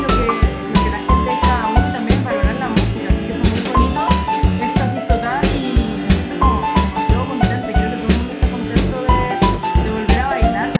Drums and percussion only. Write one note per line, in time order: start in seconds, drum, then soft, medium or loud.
0.09 snare loud
0.09 ride medium
0.30 ride medium
0.42 kick loud
0.42 ride medium
0.63 ride medium
0.75 kick medium
0.75 snare loud
0.75 ride medium
0.96 ride medium
1.09 kick loud
1.09 ride medium
1.30 ride medium
1.43 snare loud
1.43 ride medium
1.64 ride medium
1.76 kick loud
1.76 ride medium
1.98 ride medium
2.10 kick medium
2.10 snare loud
2.10 ride medium
2.31 ride medium
2.43 kick loud
2.43 ride medium
2.64 ride medium
2.76 snare loud
2.76 ride medium
2.98 ride medium
3.10 kick loud
3.10 ride medium
3.31 ride medium
3.44 kick medium
3.44 snare medium
3.55 snare medium
3.65 snare medium
3.77 kick loud
3.77 crash loud
3.98 ride medium
4.11 snare loud
4.11 ride medium
4.31 snare soft
4.31 ride medium
4.43 kick loud
4.43 ride medium
4.64 ride medium
4.76 kick medium
4.76 snare loud
4.76 ride medium
4.97 ride medium
5.10 kick loud
5.10 ride medium
5.31 ride medium
5.43 snare loud
5.43 ride medium
5.64 ride medium
5.76 kick loud
5.76 ride medium
5.97 ride medium
6.10 kick medium
6.10 snare loud
6.10 ride medium
6.31 ride medium
6.43 kick loud
6.43 ride medium
6.64 ride medium
6.76 snare loud
6.76 ride medium
6.97 snare soft
6.97 ride medium
7.09 kick loud
7.09 ride medium
7.30 ride medium
7.43 kick medium
7.43 snare loud
7.43 ride medium
7.64 ride medium
7.76 kick loud
7.76 ride medium
7.97 ride medium
8.09 snare loud
8.09 ride medium
8.31 ride medium
8.43 kick loud
8.43 ride medium
8.64 ride medium
8.76 kick medium
8.76 snare loud
8.76 ride medium
8.96 ride medium
9.09 kick loud
9.09 ride medium
9.29 ride medium
9.42 snare loud
9.42 ride medium
9.63 snare soft
9.63 ride medium
9.75 kick loud
9.75 ride medium
9.96 ride medium
10.09 kick medium
10.09 snare loud
10.09 ride medium
10.29 ride medium
10.42 kick loud
10.42 ride medium
10.63 ride medium